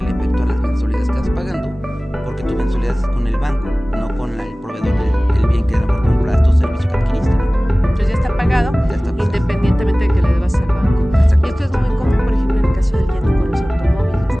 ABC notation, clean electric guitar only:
X:1
M:4/4
L:1/16
Q:1/4=100
K:Em
V:1 name="Clean electric guitar"
z A B z d z B d z2 e z d z B A | z B c z d z c d z2 e z2 B z d | z A B z d z B d z2 e z d z B A | z B c z d z c d z2 e z2 B z d |
z A B z d z B d z2 e z d z B A | z B A z c z A F z2 G z2 A z B |]